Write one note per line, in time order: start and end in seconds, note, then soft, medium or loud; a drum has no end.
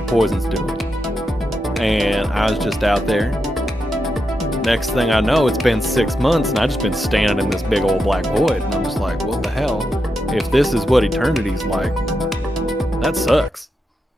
0.00 1.24 G3 medium
0.00 1.24 E4 medium
0.00 2.74 E4 medium
0.00 1.24 B4 medium
0.00 2.95 B4 medium
0.00 2.57 G5 medium
0.08 0.37 E1 medium
0.08 0.15 E3 medium
0.08 0.15 E4 medium
0.08 cross-stick medium
0.08 open hi-hat loud
0.20 0.25 B4 medium
0.20 0.25 B5 medium
0.20 shaker medium
0.32 0.37 E3 loud
0.32 0.37 E4 medium
0.32 kick loud
0.32 shaker medium
0.44 0.73 E1 medium
0.44 0.51 E3 medium
0.44 0.51 E4 medium
0.44 shaker soft
0.56 0.61 B4 medium
0.56 0.61 B5 medium
0.56 open hi-hat loud
0.56 mid tom loud
0.68 0.73 E3 loud
0.68 0.73 E4 medium
0.68 cross-stick medium
0.68 shaker medium
0.80 0.95 E1 medium
0.80 0.87 E3 medium
0.80 0.87 E4 medium
0.80 finger snap loud
0.80 kick loud
0.80 shaker medium
0.92 0.97 B4 medium
0.92 0.97 B5 medium
0.92 shaker soft
1.04 1.19 E1 medium
1.04 1.08 E3 loud
1.04 1.08 E4 medium
1.04 open hi-hat loud
1.16 1.23 E3 medium
1.16 1.23 E4 medium
1.16 shaker medium
1.28 1.57 E1 loud
1.28 1.35 D3 medium
1.28 8.92 C4 medium
1.28 8.96 C4 medium
1.28 1.35 D4 medium
1.28 8.92 E4 medium
1.28 5.08 D5 medium
1.28 kick loud
1.28 shaker medium
1.40 1.45 E4 medium
1.40 1.45 E5 medium
1.40 mid tom medium
1.40 shaker soft
1.52 1.57 E3 medium
1.52 1.57 E4 medium
1.52 10.81 D5 medium
1.52 open hi-hat loud
1.60 9.87 G4 medium
1.64 1.93 B1 loud
1.64 1.71 D3 medium
1.64 1.71 D4 medium
1.64 shaker medium
1.76 1.81 E4 medium
1.76 1.81 E5 medium
1.76 finger snap loud
1.76 kick loud
1.76 cross-stick medium
1.76 shaker medium
1.86 1.93 E3 medium
1.86 1.93 E4 medium
1.86 6.19 E5 medium
1.86 shaker soft
2.00 2.29 E1 medium
2.00 2.07 D3 medium
2.00 2.07 D4 medium
2.00 open hi-hat loud
2.12 2.17 E4 medium
2.12 2.17 E5 medium
2.12 shaker medium
2.24 2.29 E3 medium
2.24 2.29 E4 medium
2.24 kick loud
2.24 shaker medium
2.36 2.65 E1 medium
2.36 2.43 D3 medium
2.36 2.43 D4 medium
2.36 cross-stick medium
2.36 shaker soft
2.48 2.53 E4 medium
2.48 2.53 E5 medium
2.48 open hi-hat loud
2.60 2.65 E3 medium
2.60 2.65 E4 medium
2.60 mid tom medium
2.60 shaker medium
2.72 2.87 E1 medium
2.72 2.79 D3 medium
2.72 2.79 D4 medium
2.72 finger snap loud
2.72 kick loud
2.72 shaker medium
2.84 2.89 E4 medium
2.84 2.89 E5 medium
2.84 shaker soft
2.96 3.11 E1 medium
2.96 3.00 E3 medium
2.96 3.00 E4 medium
2.96 cross-stick medium
2.96 open hi-hat loud
3.08 3.15 D3 medium
3.08 3.15 D4 medium
3.08 shaker medium
3.20 3.49 E1 loud
3.20 3.24 E4 medium
3.20 3.24 E5 medium
3.20 kick loud
3.20 shaker medium
3.32 3.37 E3 medium
3.32 3.37 E4 medium
3.32 mid tom medium
3.32 shaker soft
3.44 3.51 D3 medium
3.44 3.51 D4 medium
3.44 open hi-hat loud
3.56 3.85 B1 loud
3.56 3.61 E4 medium
3.56 3.61 E5 medium
3.56 cross-stick medium
3.56 shaker medium
3.68 3.73 E3 medium
3.68 3.72 E4 medium
3.68 finger snap loud
3.68 kick loud
3.68 shaker medium
3.80 3.87 D3 medium
3.80 3.87 D4 medium
3.80 shaker soft
3.92 4.21 E1 medium
3.92 3.97 E4 medium
3.92 3.97 E5 medium
3.92 open hi-hat loud
4.04 4.09 E3 medium
4.04 4.09 E4 medium
4.04 shaker medium
4.16 4.23 D3 medium
4.16 4.23 D4 medium
4.16 kick loud
4.16 cross-stick medium
4.16 shaker medium
4.28 4.57 E1 loud
4.28 4.33 E4 medium
4.28 4.33 E5 medium
4.28 shaker soft
4.40 4.45 E3 medium
4.40 4.44 E4 medium
4.40 open hi-hat loud
4.40 mid tom loud
4.52 4.59 D3 medium
4.52 4.59 D4 medium
4.52 shaker medium
4.64 4.79 E1 medium
4.64 4.69 E4 medium
4.64 4.69 E5 medium
4.64 finger snap loud
4.64 kick loud
4.64 shaker medium
4.76 4.81 E3 medium
4.76 4.81 E4 medium
4.76 cross-stick medium
4.76 shaker soft
4.88 5.03 E1 medium
4.88 4.95 D3 medium
4.88 4.95 D4 medium
4.88 open hi-hat loud
5.00 5.05 E4 medium
5.00 5.05 E5 medium
5.00 shaker medium
5.12 5.41 E1 loud
5.12 5.16 E3 medium
5.12 5.16 E4 medium
5.12 8.92 C5 medium
5.12 kick loud
5.12 shaker medium
5.24 5.31 D3 medium
5.24 5.31 D4 medium
5.24 mid tom medium
5.24 shaker soft
5.36 5.41 E4 medium
5.36 5.40 E5 medium
5.36 cross-stick medium
5.36 open hi-hat loud
5.48 5.77 B1 loud
5.48 5.53 E3 medium
5.48 5.53 E4 medium
5.48 shaker medium
5.60 5.67 D3 medium
5.60 5.67 D4 medium
5.60 finger snap loud
5.60 kick loud
5.60 shaker medium
5.72 5.77 E4 medium
5.72 5.77 E5 medium
5.72 shaker soft
5.84 6.13 E1 medium
5.84 5.88 E3 medium
5.84 5.88 E4 medium
5.84 open hi-hat loud
5.96 6.03 D3 medium
5.96 6.03 D4 medium
5.96 cross-stick medium
5.96 shaker medium
6.04 8.96 F#5 medium
6.08 6.12 E4 medium
6.08 6.12 E5 medium
6.08 kick loud
6.08 shaker medium
6.20 6.49 E1 loud
6.20 6.25 E3 medium
6.20 6.25 E4 medium
6.20 shaker soft
6.32 6.39 D3 medium
6.32 6.39 D4 medium
6.32 open hi-hat loud
6.44 6.49 E4 medium
6.44 6.49 E5 medium
6.44 mid tom medium
6.44 shaker medium
6.56 6.71 E1 medium
6.56 6.60 E3 medium
6.56 6.60 E4 medium
6.56 finger snap loud
6.56 kick loud
6.56 cross-stick medium
6.56 shaker medium
6.68 6.75 D3 medium
6.68 6.75 D4 medium
6.68 shaker soft
6.80 6.95 E1 loud
6.80 6.84 E4 medium
6.80 6.84 E5 medium
6.80 open hi-hat loud
6.92 6.96 E3 medium
6.92 6.97 E4 medium
6.92 shaker medium
7.04 7.33 E1 loud
7.04 7.11 D3 medium
7.04 7.11 D4 medium
7.04 kick loud
7.04 shaker medium
7.16 7.21 E4 medium
7.16 7.21 E5 medium
7.16 cross-stick medium
7.16 mid tom medium
7.16 shaker soft
7.28 7.32 E3 medium
7.28 7.32 E4 medium
7.28 open hi-hat loud
7.40 7.69 B1 loud
7.40 7.47 D3 medium
7.40 7.47 D4 medium
7.40 shaker medium
7.52 7.56 E4 medium
7.52 7.56 E5 medium
7.52 finger snap loud
7.52 kick loud
7.52 shaker medium
7.64 7.69 E3 medium
7.64 7.69 E4 medium
7.64 shaker soft
7.76 8.05 E1 medium
7.76 7.83 D3 medium
7.76 7.83 D4 medium
7.76 cross-stick soft
7.76 open hi-hat loud
7.88 7.93 E4 medium
7.88 7.93 E5 medium
7.88 shaker medium
8.00 8.04 E3 medium
8.00 8.04 E4 medium
8.00 kick loud
8.00 shaker medium
8.12 8.41 E1 loud
8.12 8.19 D3 medium
8.12 8.19 D4 medium
8.12 finger snap soft
8.12 shaker soft
8.24 8.35 E4 medium
8.24 8.35 E5 medium
8.24 open hi-hat loud
8.24 mid tom medium
8.36 8.43 D3 medium
8.36 8.43 D4 medium
8.36 cross-stick soft
8.36 shaker medium
8.48 8.63 E1 medium
8.48 8.52 G3 medium
8.48 8.52 G4 medium
8.48 finger snap loud
8.48 kick loud
8.48 shaker medium
8.60 8.67 G3 medium
8.60 8.67 G4 medium
8.60 shaker soft
8.72 8.87 E1 loud
8.72 8.83 E4 medium
8.72 8.83 E5 medium
8.72 open hi-hat loud
8.84 8.95 D3 medium
8.84 8.95 D4 medium
8.84 shaker medium
8.96 9.25 E1 loud
8.96 9.03 E3 medium
8.96 13.48 G3 medium
8.96 9.03 E4 medium
8.96 13.48 E4 medium
8.96 13.48 B4 medium
8.96 kick loud
8.96 shaker medium
9.08 9.12 B4 medium
9.08 9.12 B5 medium
9.08 mid tom medium
9.08 shaker soft
9.20 9.24 G3 medium
9.20 9.24 G4 medium
9.20 13.48 B4 medium
9.20 open hi-hat loud
9.32 9.61 B1 loud
9.32 9.39 E3 medium
9.32 9.39 E4 medium
9.32 shaker medium
9.44 9.48 B4 medium
9.44 9.48 B5 medium
9.44 finger snap loud
9.44 kick loud
9.44 cross-stick medium
9.44 shaker medium
9.56 9.61 G3 medium
9.56 9.61 G4 medium
9.56 shaker soft
9.68 9.97 E1 medium
9.68 9.75 E3 medium
9.68 9.75 E4 medium
9.68 open hi-hat loud
9.80 9.84 B4 medium
9.80 9.84 B5 medium
9.80 shaker medium
9.92 9.96 G3 medium
9.92 9.96 G4 medium
9.92 kick loud
9.92 shaker medium
10.04 10.33 E1 loud
10.04 10.11 E3 medium
10.04 10.11 E4 medium
10.04 cross-stick medium
10.04 shaker soft
10.16 10.20 B4 medium
10.16 10.20 B5 medium
10.16 open hi-hat loud
10.28 10.33 G3 medium
10.28 10.33 G4 medium
10.28 mid tom medium
10.28 shaker medium
10.33 13.40 G5 medium
10.40 10.55 E1 medium
10.40 10.47 E3 medium
10.40 10.47 E4 medium
10.40 finger snap loud
10.40 kick loud
10.40 shaker medium
10.52 10.57 B4 medium
10.52 10.57 B5 medium
10.52 shaker soft
10.64 10.79 E1 loud
10.64 10.68 G3 medium
10.64 10.68 G4 medium
10.64 cross-stick medium
10.64 open hi-hat loud
10.76 10.83 E3 medium
10.76 10.83 E4 medium
10.76 shaker medium
10.88 11.17 E1 loud
10.88 10.92 B4 medium
10.88 10.92 B5 medium
10.88 kick loud
10.88 shaker medium
11.00 11.04 G3 medium
11.00 11.04 G4 medium
11.00 mid tom medium
11.00 shaker soft
11.12 11.19 E3 medium
11.12 11.19 E4 medium
11.12 open hi-hat loud
11.24 11.53 B1 loud
11.24 11.29 B4 medium
11.24 11.29 B5 medium
11.24 cross-stick medium
11.24 shaker medium
11.36 11.40 G3 medium
11.36 11.40 G4 medium
11.36 finger snap loud
11.36 kick loud
11.36 shaker medium
11.48 11.55 E3 medium
11.48 11.55 E4 medium
11.48 shaker soft
11.60 11.89 E1 medium
11.60 11.64 B4 medium
11.60 11.64 B5 medium
11.60 open hi-hat loud
11.72 11.76 G3 medium
11.72 11.77 G4 medium
11.72 shaker medium
11.84 11.91 E3 medium
11.84 11.91 E4 medium
11.84 kick loud
11.84 cross-stick medium
11.84 shaker medium
11.96 12.25 E1 medium
11.96 12.00 B4 medium
11.96 12.00 B5 medium
11.96 shaker soft
12.08 12.12 G3 medium
12.08 12.12 G4 medium
12.08 open hi-hat loud
12.08 mid tom medium
12.20 12.27 E3 medium
12.20 12.27 E4 medium
12.20 shaker medium
12.32 12.47 E1 medium
12.32 12.36 B4 medium
12.32 12.36 B5 medium
12.32 finger snap loud
12.32 kick loud
12.32 shaker medium
12.44 12.49 G3 medium
12.44 12.49 G4 medium
12.44 cross-stick medium
12.44 shaker soft
12.56 12.71 E1 medium
12.56 12.63 E3 medium
12.56 12.63 E4 medium
12.56 open hi-hat loud
12.68 12.73 B4 medium
12.68 12.73 B5 medium
12.68 shaker medium
12.80 13.09 E1 loud
12.80 12.84 G3 medium
12.80 12.84 G4 medium
12.80 kick loud
12.80 shaker medium
12.92 12.99 E3 medium
12.92 12.99 E4 medium
12.92 mid tom medium
12.92 shaker soft
13.04 13.08 B4 medium
13.04 13.08 B5 medium
13.04 cross-stick medium
13.04 open hi-hat loud
13.16 13.45 B1 loud
13.16 13.21 G3 medium
13.16 13.21 G4 medium
13.16 shaker medium
13.25 13.35 E3 medium
13.25 13.35 E4 medium
13.25 13.48 F#5 medium
13.25 finger snap loud
13.25 kick loud
13.25 shaker medium
13.40 13.45 B4 medium
13.40 13.45 B5 medium
13.40 shaker soft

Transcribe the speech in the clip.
poison's doing. And I was just out there. Next thing I know, it's been six months, and I just been standing in this big old black void, and I'm just like, what the hell? If this is what eternity's like, that sucks.